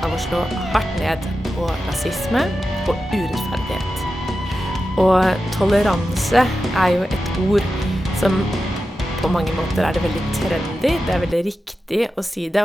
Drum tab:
CC |----------------|----------------|----------------|x---------------|
RD |b---b---b---b---|b---b---b---b---|b---b---b---b---|--x-x-x-x-x-x-x-|
SD |----o-------o---|----o-------o---|----o-------o-o-|--------o-------|
FT |----------------|----------------|---------------o|----------------|
BD |o-----o-o-----o-|o-----o-o-----o-|o-----o-o-------|o-o-o-------o-o-|

CC |----------------|----------------|
RD |x-x-x-x-x-x-x-x-|x-x-x-x-x-x-x-x-|
SD |--------o-------|--------o-------|
FT |----------------|----------------|
BD |o-o-o-------o-o-|o-o-o-------o-o-|